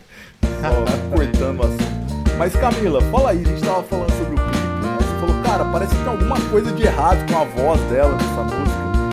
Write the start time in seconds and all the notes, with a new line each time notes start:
0.43 A#1 A#2 F4 A#4 D5, kick, snare, closed hi-hat
0.70 F4 A#4 D5, kick, closed hi-hat, tambourine
0.79 A#1
0.87 F2 F4 A#4 D5, snare, clap, closed hi-hat, tambourine
1.16 A#2 F4 A#4 D5, kick, closed hi-hat, tambourine
1.34 F2 F4 A#4 D5, kick, snare, closed hi-hat, tambourine
1.62 A#2 F4 A#4 D5, kick, closed hi-hat, tambourine
1.79 A#1 A4 F5, snare, clap, closed hi-hat, tambourine
2.08 D2 D5 A#5, closed hi-hat, tambourine
2.25 D#2 D#3 G4 A#4 D#5, kick, snare, closed hi-hat, tambourine
2.40 snare
2.54 G4 A#4 D#5, kick, closed hi-hat
2.62 D#2
2.70 A#1 G4 A#4 D#5, snare, clap, closed hi-hat, tambourine
2.98 D#3 G4 A#4 D#5, kick, closed hi-hat, tambourine
3.16 A#1 G4 A#4 D#5, kick, snare, closed hi-hat, tambourine
3.44 D#3 G4 A#4 D#5, kick, closed hi-hat, tambourine
3.62 G4 A#4 D#5, snare, clap, closed hi-hat, tambourine
3.90 D#2 G4 A#4 D#5, closed hi-hat, tambourine
4.00 A1
4.08 A#1 A#2 F4 A#4 D5, kick, snare, closed hi-hat, tambourine
4.22 closed hi-hat
4.36 D4 F4 A#4 D5, kick, closed hi-hat
4.46 A#1
4.53 F2 F4 A#4 D5, snare, clap, closed hi-hat, tambourine
4.81 A#2 F4 A#4 D5, closed hi-hat, tambourine
4.99 F2 F4 G4 A#4 D5, kick, snare, closed hi-hat, tambourine
5.27 A#2 F4 A#4 D5, kick, closed hi-hat, tambourine
5.44 A#1 F4 A#4 D5, snare, clap, closed hi-hat, tambourine
5.73 D2 F4 A#4 D5, closed hi-hat, tambourine
5.84 closed hi-hat
5.89 D#2 D#3 D#4 G4 A#4, kick, snare, closed hi-hat, tambourine
5.95 D#4
6.17 D#4 G4 A#4, kick, closed hi-hat
6.28 D#2
6.35 A#1 D#4 G4 A#4, snare, clap, closed hi-hat, tambourine
6.64 D#3 D#4 G4 A#4, closed hi-hat, tambourine
6.82 A#1 D#4 G4 A#4, kick, snare, closed hi-hat, tambourine
7.10 D#3 D#4 G4 A#4, kick, closed hi-hat, tambourine
7.27 C4 D#4 G4 A#4, snare, clap, closed hi-hat, tambourine
7.56 D#2 D#4 G4 A#4, closed hi-hat, tambourine
7.66 A1
7.73 A#1 A#2 D4 F4 A#4, kick, snare, closed hi-hat, tambourine
7.88 closed hi-hat
8.03 D4 F4 A#4, kick, closed hi-hat
8.11 A#1
8.20 D2 D4 F4 A#4, snare, clap, closed hi-hat, tambourine
8.48 D4 F4 G4 A#4, closed hi-hat, tambourine
8.58 G2
8.65 F2 D4 F4 A#4, kick, snare, closed hi-hat, tambourine
8.94 A#2 D4 F4 A#4, kick, closed hi-hat, tambourine